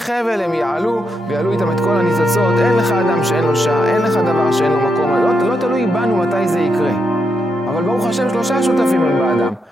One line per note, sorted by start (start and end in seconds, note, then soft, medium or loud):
0.19 6.69 A#2 medium
0.19 1.03 F4 medium
0.23 9.50 C6 soft
0.38 9.50 G3 medium
0.44 9.50 F4 medium
0.96 9.50 C4 medium
1.20 6.71 A5 medium
1.43 3.02 A#4 loud
3.01 3.44 G4 medium
3.43 4.25 A4 medium
4.24 5.06 G4 medium
5.05 5.60 F4 medium
5.85 6.69 F4 medium
6.68 7.50 D#4 medium
7.80 9.50 A#4 medium
7.95 9.50 C4 medium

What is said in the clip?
חבל הם יעלו ויעלו איתם את כל הניצוצות, אין לך אדם שאין לו שעה, אין לך דבר שאין לו מקום, לא, לא תלוי בנו מתי זה יקרה. אבל ברוך השם שלושה שותפים הם באדם,